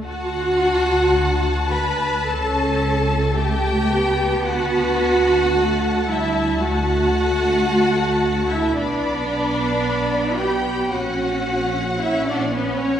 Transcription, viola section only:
\new Staff \with { instrumentName = "Viola section" } { \time 4/4 \key d \major \tempo 4 = 55 fis'4. b'8 a'4 g'4 | fis'4. e'8 fis'4.~ fis'16 e'16 | d'4. g'8 fis'4 e'16 d'16 b16 cis'16 | }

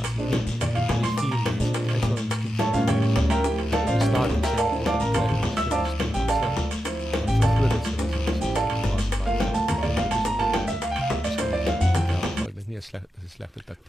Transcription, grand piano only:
\new Staff \with { instrumentName = "Grand piano" } { \time 4/4 \key d \minor \tempo 4 = 212 << { r2 d''8 f''8 aes''8 c'''8 | d'''8 bes''8 r2. | r4 <a' cis'' e'' a''>8 <f' f''>8 <g' cis'' e'' g''>4. <bes' e'' g'' bes''>8 | <g' g''>8 r8 <a' d'' f'' a''>8 <f' c'' d'' f''>8 <g' cis'' e'' g''>4. <bes' e'' g'' bes''>8 |
<a' d'' f'' a''>8 r8 <d'' f'' a'' d'''>8 <bes' bes''>8 <c'' f'' a'' c'''>4. <e'' e'''>8 | <d'' f'' a'' d'''>8 r4 <g' g''>8 <a' d'' f'' a''>4. r8 | r4. <g' g''>8 <a' d'' f'' a''>4. r8 | r4. <g' g''>8 <a' d'' f'' a''>4. r8 |
r8 f''8 g''8 a''8 bes''8 <cis'' d''>8 f''8 a''8 | bes''8 a''8 g''8 e''8 \tuplet 3/2 { f''8 g''8 f''8 } e''8 d''8 | c''8 d''8 f''8 fis''8 g''4. r8 | } \\ { r8 <aes c' d'>8 r2. | r4. <aes c' d'>4. r4 | r4. <g bes cis'>2~ <g bes cis'>8 | <f c' e'>8 r4. <g bes cis'>8 r4. |
r8 <f c' e'>8 r4 <f c' e'>8 r4. | <f c' e'>8 r2. r8 | <f c' e'>4. r2 r8 | <e f c'>4. <f c' e'>8 r2 |
r8 <a bes f'>2.~ <a bes f'>8~ | <a bes f'>8 <a bes f'>8 r2. | <f c' e'>1 | } >> }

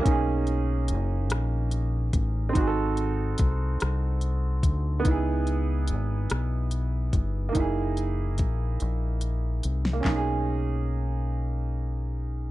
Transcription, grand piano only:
\new Staff \with { instrumentName = "Grand piano" } { \time 6/8 \key b \major \tempo 4. = 48 <ais cis' dis' gis'>2. | <bis dis' fis' gis' a'>2. | <b dis' e' gis'>2. | <ais dis' e' gis'>2. |
<ais cis' dis' gis'>2. | }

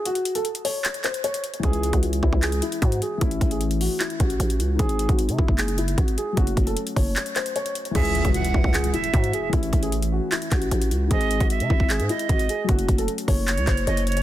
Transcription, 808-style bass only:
\new Staff \with { instrumentName = "808-style bass" } { \clef bass \time 4/4 \key cis \minor \tempo 4 = 152 r1 | cis,8. cis,8. cis,16 cis,8. r8 gis,8 r8 | a,,8 a,,4~ a,,16 r8. a,,8 a,,8 cis,8 | gis,,8. gis,,8 bis,16 gis,,16 fis,,4~ fis,,16 gis,,8 r8 |
fis,,8 fis,,8 r8 fis,,8 r2 | cis,8. cis,8. cis,16 cis,8. r8 gis,8 r8 | a,,8 a,,4~ a,,16 r8. a,,8 a,,8 cis,8 | gis,,8. gis,,8 bis,16 gis,,8. gis,16 r8 gis,,8 r8 |
fis,,8 fis,,8 r8 fis,,8. cis,16 fis,,8 fis,,4 | }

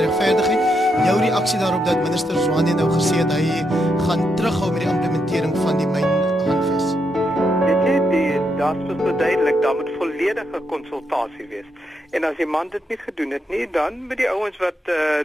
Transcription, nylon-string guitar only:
\new Staff \with { instrumentName = "Nylon-string guitar" } { \time 4/4 \key d \major \tempo 4 = 131 << { <c' e' a'>8 <c' e' a'>8 <c' e' a'>4 <a dis' fis'>4. r8 | <g d' fis'>8 r8 <g d' fis'>4 r8 <g d' fis'>4 <g d' fis'>8 | <g d' fis'>4 <g d' fis'>4. <g d' fis'>4 <cis' e' a'>8~ | <cis' e' a'>4 r4 <cis' e' a'>4. <cis' e' a'>8 |
<cis' e' a'>4 <cis' e' a'>4 <cis' e' a'>4. <b fis' a'>8~ | <b fis' a'>4 r2. | r1 | } \\ { fis2 b,2 | e2 b,2 | e2 b,2 | fis2 cis2 |
fis2 cis2 | <d b fis' a'>1~ | <d b fis' a'>1 | } >> }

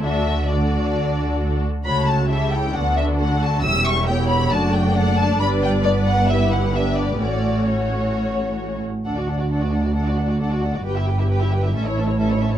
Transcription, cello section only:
\new Staff \with { instrumentName = "Cello section" } { \clef bass \time 4/4 \key d \mixolydian \tempo 4 = 134 d2.~ d8 r8 | \key d \major cis2 d2 | e,2 fis,2 | g,1 |
a,2.~ a,8 r8 | d,1 | g,2 a,2 | }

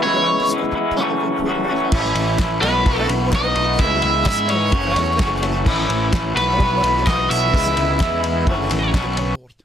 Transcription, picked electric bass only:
\new Staff \with { instrumentName = "Picked electric bass" } { \clef bass \time 4/4 \key fis \dorian \tempo 4 = 128 r1 | a,,8 a,,8 a,,8 b,,8 b,,8 b,,8 b,,8 b,,8 | cis,8 cis,8 r4 fis,,8 e,8 fis,,4 | a,,8 a,,8 a,,8 b,,8 b,,8 b,,8 b,,8 b,,8 |
cis,8 cis,8 r4 fis,,8 a,,8 b,,4 | }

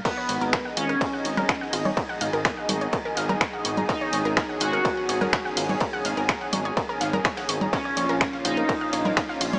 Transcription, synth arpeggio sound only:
\new Staff \with { instrumentName = "Synth arpeggio sound" } { \time 4/4 \key aes \dorian \tempo 4 = 125 <bes' bes''>16 <des'' des'''>16 <des'' des'''>16 <bes' bes''>16 <bes' bes''>16 <ges'' ges'''>16 <f' f''>16 <bes' bes''>16 <bes' bes''>16 <ges'' ges'''>16 <des'' des'''>16 <bes' bes''>16 <ges'' ges'''>16 <ges'' ges'''>16 <f' f''>16 <des'' des'''>16 | <bes' bes''>16 <ges'' ges'''>16 <f'' f'''>16 <bes' bes''>16 <bes' bes''>16 <ges'' ges'''>16 des'''16 <des'' des'''>16 <bes' bes''>16 <bes' bes''>16 <f'' f'''>16 <bes' bes''>16 des'''16 <ges'' ges'''>16 des'''16 <bes'' bes'''>16 | <bes' bes''>16 <des'' des'''>16 <des'' des'''>16 <bes' bes''>16 <bes' bes''>16 <ges'' ges'''>16 <f' f''>16 <bes' bes''>16 <bes' bes''>16 <ges'' ges'''>16 <des'' des'''>16 <bes' bes''>16 <ges'' ges'''>16 <ges'' ges'''>16 <f' f''>16 <des'' des'''>16 | <bes' bes''>16 <ges'' ges'''>16 <f'' f'''>16 <bes' bes''>16 <bes' bes''>16 <ges'' ges'''>16 des'''16 <des'' des'''>16 <bes' bes''>16 <bes' bes''>16 <f'' f'''>16 <bes' bes''>16 des'''16 <ges'' ges'''>16 des'''16 <bes'' bes'''>16 |
<bes' bes''>16 <des'' des'''>16 <des'' des'''>16 <bes' bes''>16 <bes' bes''>16 <f'' f'''>16 <f' f''>16 <bes' bes''>16 <bes' bes''>16 <f'' f'''>16 <des'' des'''>16 <bes' bes''>16 <f'' f'''>16 <f'' f'''>16 <f' f''>16 <des'' des'''>16 | }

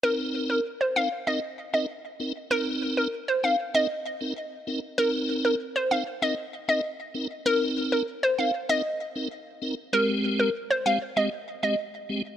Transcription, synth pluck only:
\new Staff \with { instrumentName = "Synth pluck" } { \time 4/4 \key c \minor \tempo 4 = 97 bes'16 r8 bes'16 r16 c''16 f''16 r16 ees''16 r8 ees''16 r4 | bes'16 r8 bes'16 r16 c''16 f''16 r16 ees''8. r4 r16 | bes'16 r8 bes'16 r16 c''16 f''16 r16 ees''16 r8 ees''16 r4 | bes'16 r8 bes'16 r16 c''16 f''16 r16 ees''8. r4 r16 |
bes'16 r8 bes'16 r16 c''16 f''16 r16 ees''16 r8 ees''16 r4 | }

